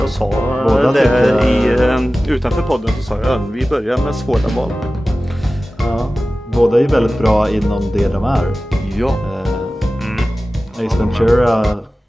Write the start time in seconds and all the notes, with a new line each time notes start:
Already playing: F1
0.14 G1, closed hi-hat
0.31 F1 G#3 C4 F4 G#4 C5, kick, closed hi-hat
0.68 G3 A#3 D#4, kick, closed hi-hat
1.04 C2 D#4 G4 A#4, kick, closed hi-hat
1.24 closed hi-hat
1.41 A#1 G3 A#3 D#4, kick, cross-stick, closed hi-hat
1.61 closed hi-hat
1.77 D#4 G4 A#4, kick, closed hi-hat
1.97 closed hi-hat
2.14 F1, kick, closed hi-hat
2.50 G1 F4 G#4 C5, kick, closed hi-hat
2.70 closed hi-hat
2.87 G#1, kick, cross-stick, closed hi-hat
3.06 F1, closed hi-hat
3.23 G#1 F4 G#4 C5, kick, closed hi-hat
3.61 kick, closed hi-hat
3.96 C2 D#4 G4 C5, kick, closed hi-hat
4.16 closed hi-hat
4.34 A#1, kick, snare
4.47 snare
4.69 D#4 G4 C5, mid tom
4.82 floor tom
4.95 floor tom
5.05 F1 F3 G#3 C4, kick, closed hi-hat
5.43 G1, kick, closed hi-hat
5.62 closed hi-hat
5.79 F1 F4, kick, cross-stick, closed hi-hat
5.98 G1, closed hi-hat
6.16 F1 G#4, kick, closed hi-hat
6.52 D#3 G3 A#3 G4, kick, closed hi-hat
6.89 C2 D#4, kick, closed hi-hat
7.08 closed hi-hat
7.26 A#1, kick, cross-stick, closed hi-hat
7.45 closed hi-hat
7.61 A#4, kick, closed hi-hat
7.81 closed hi-hat
7.98 F1 F3 G#3 C4, kick, closed hi-hat
8.35 G1 G#4, kick, closed hi-hat
8.54 closed hi-hat
8.72 G#1, kick, cross-stick, closed hi-hat
8.91 F1, closed hi-hat
9.08 G#1 C5, kick, closed hi-hat
9.44 D#3 G3 C4 A#4, kick, closed hi-hat
9.81 C2 C5, kick, closed hi-hat
10.01 closed hi-hat
10.18 A#1, kick, cross-stick, closed hi-hat
10.37 closed hi-hat
10.54 kick, closed hi-hat
10.74 closed hi-hat
10.91 F1 F3 G#3 C4 A#4, kick, closed hi-hat
11.28 G1 G#4, kick, closed hi-hat
11.47 closed hi-hat
11.64 F1, kick, cross-stick, closed hi-hat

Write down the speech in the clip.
Jag sa Båda eh, det tycker i, eh, utanför podden så sa jag vi börjar med svåra val. Ja, båda är ju väldigt bra inom det de är. Ja. Eh, Mm. Ace. Ventura,